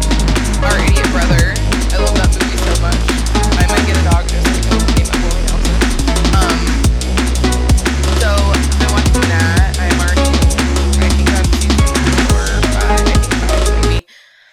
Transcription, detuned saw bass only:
0.02 1.37 G#1 loud
1.39 1.89 G#1 loud
1.90 2.40 G#1 loud
2.41 3.76 A1 loud
3.77 4.10 D#2 medium
4.12 4.61 A1 loud
4.63 5.12 A1 loud
5.14 5.64 E1 loud
5.65 5.98 A1 loud
6.84 7.34 B1 loud
7.35 7.85 B1 loud
7.86 9.21 C#2 loud
9.23 9.56 F#2 loud
9.57 10.07 C#2 loud
10.08 10.58 C#2 loud
11.79 12.28 C#2 loud
12.30 12.79 G#1 loud
12.81 13.31 G#1 loud
13.32 13.99 A1 loud

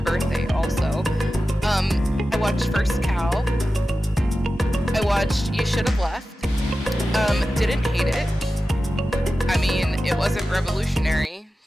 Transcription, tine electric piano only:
0.07 0.46 G#3 medium
0.07 0.46 A#3 medium
0.07 0.46 C#4 medium
0.07 0.46 F4 medium
0.49 0.75 G#3 medium
0.49 0.75 A#3 medium
0.49 0.75 C#4 medium
0.49 0.75 F4 medium
0.77 0.98 A#3 medium
0.77 0.98 C4 medium
0.77 0.98 D#4 medium
0.77 0.98 F#4 loud
1.20 1.40 A#3 medium
1.20 1.40 C4 medium
1.20 1.40 D#4 medium
1.20 1.41 F#4 medium
1.90 2.30 G#3 loud
1.90 2.30 C4 medium
1.90 2.30 D#4 medium
1.90 2.30 F4 loud
2.33 2.72 G#3 medium
2.33 2.72 C4 medium
2.33 2.72 D#4 medium
2.33 2.72 F4 medium
2.75 3.01 G#3 medium
2.75 3.01 C4 medium
2.75 3.02 D#4 medium
2.75 3.02 F4 medium
3.04 3.24 G#3 medium
3.04 3.25 C4 medium
3.04 3.25 C#4 medium
3.04 3.25 F4 loud
3.47 3.67 G#3 medium
3.47 3.67 C4 medium
3.47 3.67 C#4 medium
3.47 3.67 F4 medium
4.17 4.56 G#3 medium
4.17 4.57 A#3 medium
4.17 4.57 C#4 medium
4.17 4.57 F4 loud
4.60 4.99 G#3 medium
4.60 4.99 A#3 medium
4.60 4.99 C#4 medium
4.60 4.99 F4 medium
5.02 5.28 G#3 medium
5.02 5.28 A#3 medium
5.02 5.28 C#4 medium
5.02 5.28 F4 medium
5.30 5.51 F#3 medium
5.30 5.51 A#3 medium
5.30 5.51 C4 medium
5.30 5.51 D#4 loud
5.73 5.93 F#3 medium
5.73 5.93 A#3 medium
5.73 5.93 C4 medium
5.73 5.94 D#4 medium
6.43 6.83 G#3 loud
6.43 6.83 C4 medium
6.43 6.83 D#4 medium
6.43 6.83 F4 loud
6.86 7.25 G#3 medium
6.86 7.25 C4 medium
6.86 7.25 D#4 medium
6.86 7.25 F4 medium
7.28 7.54 G#3 medium
7.28 7.55 C4 medium
7.28 7.55 D#4 medium
7.28 7.55 F4 medium
7.56 7.77 G#3 medium
7.56 7.77 C4 medium
7.56 7.77 C#4 medium
7.56 7.77 F4 loud
7.99 8.20 G#3 medium
7.99 8.20 C4 medium
7.99 8.20 C#4 medium
7.99 8.20 F4 medium
8.69 9.09 G#3 medium
8.69 9.09 A#3 medium
8.69 9.09 C#4 medium
8.69 9.09 F4 loud
9.13 9.51 G#3 medium
9.13 9.51 A#3 medium
9.13 9.52 C#4 medium
9.13 9.52 F4 medium
9.54 9.81 G#3 medium
9.54 9.81 A#3 medium
9.54 9.81 C#4 medium
9.54 9.81 F4 medium
9.83 10.04 A#3 medium
9.83 10.04 C4 medium
9.83 10.04 D#4 medium
9.83 10.04 F#4 loud
10.26 10.46 A#3 medium
10.26 10.46 C4 medium
10.26 10.46 D#4 medium
10.26 10.46 F#4 medium
10.96 11.25 G#3 loud
10.96 11.25 C4 medium
10.96 11.25 D#4 medium
10.96 11.25 F4 loud

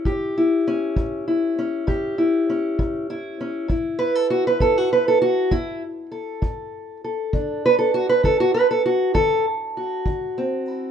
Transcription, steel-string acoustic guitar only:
0.00 0.37 E4 medium
0.05 0.60 A2 medium
0.05 1.87 G4 medium
0.38 1.26 E4 medium
0.67 1.57 C#4 medium
0.97 1.51 A2 medium
1.28 2.17 E4 medium
1.59 2.48 C#4 medium
1.87 2.42 A2 medium
1.87 3.66 G4 medium
2.18 3.09 E4 medium
2.50 3.39 C#4 medium
2.79 3.33 A2 medium
3.10 3.66 E4 medium
3.41 3.67 C#4 medium
3.68 4.24 A2 medium
3.68 5.50 E4 soft
3.99 4.15 B4 loud
4.15 4.30 A4 medium
4.30 4.45 F#4 medium
4.47 4.61 B4 loud
4.60 5.15 A2 medium
4.60 4.78 A4 medium
4.78 4.92 F#4 medium
4.93 5.07 B4 medium
5.08 5.21 A4 medium
5.22 5.52 F#4 medium
5.51 6.06 A2 medium
5.51 5.82 E4 medium
6.12 7.04 A4 soft
6.42 6.97 A2 medium
7.04 7.65 A4 soft
7.33 7.88 D3 medium
7.33 10.68 D4 soft
7.66 7.78 B4 loud
7.79 7.94 A4 medium
7.94 8.09 F#4 medium
8.09 8.24 B4 loud
8.23 8.78 D3 medium
8.23 8.40 A4 medium
8.40 8.54 F#4 medium
8.54 8.70 B4 medium
8.71 8.85 A4 medium
8.86 9.14 F#4 medium
9.14 9.69 D3 medium
9.14 9.45 A4 loud
9.77 10.90 F#4 soft
10.06 10.61 D3 medium
10.38 10.90 C4 medium
10.68 10.90 E4 medium

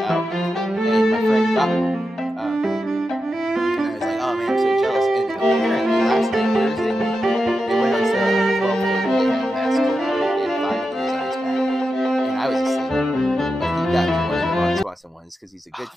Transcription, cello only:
0.09 0.34 E4 medium
0.32 0.55 F4 medium
0.55 0.63 G4 medium
0.78 1.15 A4 medium
1.13 1.24 A#4 medium
1.24 1.61 A4 medium
1.59 1.70 F4 medium
1.70 1.96 C4 medium
1.94 2.17 A#3 medium
2.18 2.26 C4 medium
2.41 2.65 D4 medium
2.64 2.86 E4 medium
2.87 3.09 D4 medium
3.10 3.15 C4 medium
3.22 3.34 D4 medium
3.33 3.57 E4 medium
3.56 3.78 F4 medium
3.78 3.86 D4 medium
4.01 4.24 E4 medium
4.24 4.49 F4 medium
4.47 4.84 G4 loud
4.83 4.93 A4 medium
4.93 5.27 G4 medium
5.29 5.33 E4 medium
5.39 5.62 G4 medium
5.63 5.88 E4 medium
5.86 6.08 F4 medium
6.09 6.17 G4 medium
6.32 6.40 A4 loud
6.54 6.62 G4 medium
6.77 6.85 F4 medium
7.00 7.08 A4 medium
7.23 7.31 G4 medium
7.46 7.54 F4 medium
7.69 7.93 G4 medium
7.92 8.16 A4 medium
8.14 8.61 A#4 loud
8.61 8.69 G4 medium
8.84 9.08 A#4 medium
9.07 9.31 C4 medium
9.29 9.52 A#3 medium
9.53 9.78 C4 medium
9.76 10.01 D4 medium
9.99 10.11 E4 medium
10.12 10.24 F4 medium
10.23 10.48 G4 medium
10.46 10.58 F4 medium
10.59 10.64 D4 medium
10.70 10.78 A#3 medium
10.95 12.63 C4 medium
12.91 12.99 D2 medium
13.15 13.38 C2 soft
13.39 13.61 D2 medium
13.62 13.70 E2 medium
13.86 14.10 F2 medium
14.08 14.31 E2 medium
14.31 14.43 D2 medium
14.43 14.48 E2 soft
14.55 14.78 F2 medium
14.78 14.83 G2 medium

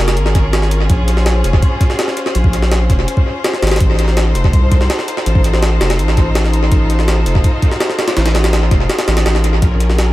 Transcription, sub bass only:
0.00 0.18 F1 medium
0.17 0.88 G#1 medium
0.90 1.43 A#1 loud
1.44 1.61 F1 medium
2.35 2.88 A#1 loud
2.90 3.06 F1 medium
3.62 3.79 G#1 medium
3.81 4.34 A1 loud
4.35 4.51 F1 medium
4.53 4.88 C2 medium
5.26 5.79 A1 loud
5.81 6.01 F1 medium
5.99 6.70 A1 medium
6.72 7.25 A1 loud
7.26 7.42 F1 medium
8.17 8.70 A1 loud
8.71 8.88 F1 medium
9.08 9.24 A1 loud
9.26 9.61 A1 medium
9.62 10.13 A#1 loud

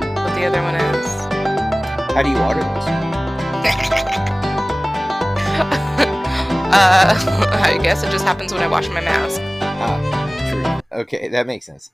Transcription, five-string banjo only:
0.02 0.17 A4 medium
0.16 0.27 G4 medium
0.28 0.41 D5 medium
0.42 0.82 G4 medium
0.54 0.91 B3 medium
0.68 2.08 G3 medium
0.79 0.93 A4 medium
0.93 1.19 B4 loud
1.05 1.43 B3 medium
1.19 1.30 D4 medium
1.31 1.45 D5 medium
1.45 1.56 G5 loud
1.57 1.72 G5 loud
1.72 1.83 E5 loud
1.83 2.09 D4 medium
1.98 2.09 D5 loud
2.09 2.24 C5 medium
2.24 2.49 G4 medium
2.35 2.75 G3 medium
2.50 3.90 G4 medium
2.61 2.99 C4 medium
2.76 3.12 G3 medium
2.87 3.24 E4 medium
3.02 3.37 E3 medium
3.12 3.53 G3 medium
3.27 3.62 C4 medium
3.39 3.76 E4 medium
3.53 4.84 G3 medium
3.64 4.02 C4 medium
3.79 3.91 E4 medium
3.91 4.05 E5 loud
4.07 4.30 G5 loud
4.16 4.54 B3 medium
4.31 4.66 D4 medium
4.43 4.58 G4 medium
4.58 4.68 B4 medium
4.70 4.84 B4 loud
4.84 5.10 A4 loud
4.94 5.32 D4 medium
5.10 5.21 G4 medium
5.21 5.34 B4 loud
5.36 5.72 D5 medium
5.46 5.84 D4 medium
5.61 6.12 G3 medium
5.72 6.10 B3 medium
5.87 6.22 D4 medium
5.99 6.24 D3 medium
6.13 6.50 G3 medium
6.24 6.62 E3 medium
6.39 6.74 E4 medium
6.50 7.90 G3 medium
6.65 6.76 A4 medium
6.76 7.01 B4 loud
6.90 8.30 G4 medium
7.01 7.15 C5 loud
7.16 7.27 E4 medium
7.27 7.42 E5 loud
7.42 7.68 D5 loud
7.54 7.91 D4 medium
7.68 7.79 B4 loud
7.79 8.06 B3 medium
7.94 8.29 D4 medium
8.06 8.19 D5 medium
8.20 8.32 G3 medium
8.58 8.64 G3 medium
8.58 8.64 B3 medium
8.58 8.64 D4 medium
9.09 9.16 G3 medium
9.09 9.16 B3 medium
9.09 9.16 D4 medium
9.62 9.68 G3 medium
9.62 9.68 B3 medium
9.62 9.68 D4 medium
10.13 10.19 G3 medium
10.13 10.19 B3 medium
10.13 10.20 D4 medium
10.65 10.71 G3 medium
10.65 10.71 C4 medium
10.65 10.72 E4 medium

